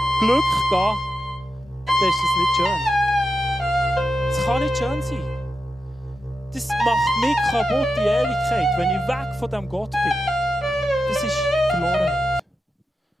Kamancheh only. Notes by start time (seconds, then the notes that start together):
Already playing: C6
1.88 C6
2.21 C6
2.65 A#5
2.87 G#5
3.08 G5
3.61 F5
3.96 C5
6.70 G#5
6.80 A#5
7.07 C6
7.22 A#5
7.37 G#5
7.49 G5
7.59 F5
7.71 D#5
7.83 D5
7.97 D#5
8.24 F5
9.94 G#5
10.11 G5
10.27 F5
10.63 D5
10.83 C5
11.15 D5
11.54 D#5
11.69 F5
11.82 F5
11.94 D#5
12.07 F5